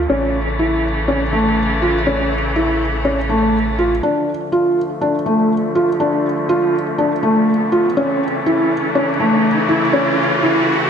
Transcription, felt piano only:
0, 0, Header, 1, 2, 480
1, 0, Start_track
1, 0, Key_signature, -1, "minor"
1, 0, Tempo, 491803
1, 98, Time_signature, 4, 2, 24, 8
1, 10630, End_track
2, 0, Start_track
2, 0, Title_t, "Felt piano"
2, 0, Program_c, 0, 0
2, 93, Note_on_c, 0, 61, 80
2, 346, Note_off_c, 0, 61, 0
2, 577, Note_on_c, 0, 64, 73
2, 829, Note_off_c, 0, 64, 0
2, 1054, Note_on_c, 0, 61, 74
2, 1181, Note_off_c, 0, 61, 0
2, 1295, Note_on_c, 0, 57, 65
2, 1547, Note_off_c, 0, 57, 0
2, 1775, Note_on_c, 0, 65, 62
2, 1901, Note_off_c, 0, 65, 0
2, 2017, Note_on_c, 0, 61, 80
2, 2268, Note_off_c, 0, 61, 0
2, 2497, Note_on_c, 0, 64, 73
2, 2748, Note_off_c, 0, 64, 0
2, 2975, Note_on_c, 0, 61, 75
2, 3101, Note_off_c, 0, 61, 0
2, 3215, Note_on_c, 0, 57, 72
2, 3467, Note_off_c, 0, 57, 0
2, 3694, Note_on_c, 0, 65, 64
2, 3821, Note_off_c, 0, 65, 0
2, 3935, Note_on_c, 0, 62, 81
2, 4187, Note_off_c, 0, 62, 0
2, 4414, Note_on_c, 0, 65, 72
2, 4666, Note_off_c, 0, 65, 0
2, 4894, Note_on_c, 0, 62, 74
2, 5020, Note_off_c, 0, 62, 0
2, 5133, Note_on_c, 0, 57, 68
2, 5386, Note_off_c, 0, 57, 0
2, 5614, Note_on_c, 0, 65, 68
2, 5741, Note_off_c, 0, 65, 0
2, 5855, Note_on_c, 0, 62, 79
2, 6107, Note_off_c, 0, 62, 0
2, 6335, Note_on_c, 0, 65, 80
2, 6587, Note_off_c, 0, 65, 0
2, 6816, Note_on_c, 0, 62, 74
2, 6942, Note_off_c, 0, 62, 0
2, 7054, Note_on_c, 0, 57, 73
2, 7307, Note_off_c, 0, 57, 0
2, 7535, Note_on_c, 0, 65, 70
2, 7661, Note_off_c, 0, 65, 0
2, 7779, Note_on_c, 0, 61, 84
2, 8030, Note_off_c, 0, 61, 0
2, 8259, Note_on_c, 0, 64, 83
2, 8510, Note_off_c, 0, 64, 0
2, 8737, Note_on_c, 0, 61, 75
2, 8863, Note_off_c, 0, 61, 0
2, 8977, Note_on_c, 0, 57, 72
2, 9229, Note_off_c, 0, 57, 0
2, 9455, Note_on_c, 0, 64, 70
2, 9581, Note_off_c, 0, 64, 0
2, 9694, Note_on_c, 0, 61, 85
2, 9947, Note_off_c, 0, 61, 0
2, 10175, Note_on_c, 0, 64, 77
2, 10427, Note_off_c, 0, 64, 0
2, 10630, End_track
0, 0, End_of_file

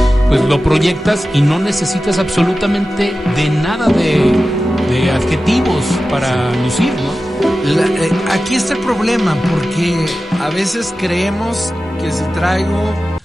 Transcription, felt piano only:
0, 0, Header, 1, 2, 480
1, 0, Start_track
1, 0, Key_signature, 1, "minor"
1, 0, Tempo, 882353
1, 200, Time_signature, 4, 2, 24, 8
1, 7171, End_track
2, 0, Start_track
2, 0, Title_t, "Felt piano"
2, 0, Program_c, 0, 0
2, 0, Control_c, 0, 64, 127
2, 0, Note_on_c, 0, 54, 87
2, 0, Note_on_c, 0, 59, 82
2, 0, Note_on_c, 0, 63, 95
2, 169, Note_off_c, 0, 54, 0
2, 175, Note_off_c, 0, 59, 0
2, 180, Note_off_c, 0, 63, 0
2, 182, Note_on_c, 0, 55, 65
2, 205, Note_on_c, 0, 64, 61
2, 206, Control_c, 0, 64, 0
2, 226, Note_on_c, 0, 66, 66
2, 313, Control_c, 0, 64, 127
2, 2084, Note_off_c, 0, 55, 0
2, 2095, Note_off_c, 0, 64, 0
2, 2103, Note_on_c, 0, 40, 67
2, 2106, Note_off_c, 0, 66, 0
2, 2112, Note_on_c, 0, 55, 61
2, 2121, Note_on_c, 0, 57, 62
2, 2126, Control_c, 0, 64, 0
2, 2131, Note_on_c, 0, 60, 61
2, 2139, Note_on_c, 0, 63, 59
2, 2148, Note_on_c, 0, 66, 69
2, 2219, Control_c, 0, 64, 127
2, 4004, Note_off_c, 0, 40, 0
2, 4009, Note_off_c, 0, 55, 0
2, 4013, Note_off_c, 0, 57, 0
2, 4018, Note_off_c, 0, 60, 0
2, 4022, Note_off_c, 0, 63, 0
2, 4024, Note_on_c, 0, 55, 66
2, 4027, Note_off_c, 0, 66, 0
2, 4045, Note_on_c, 0, 64, 60
2, 4046, Control_c, 0, 64, 0
2, 4067, Note_on_c, 0, 66, 75
2, 4125, Control_c, 0, 64, 127
2, 5925, Note_off_c, 0, 55, 0
2, 5935, Note_off_c, 0, 64, 0
2, 5946, Note_off_c, 0, 66, 0
2, 5967, Control_c, 0, 64, 0
2, 7171, End_track
0, 0, End_of_file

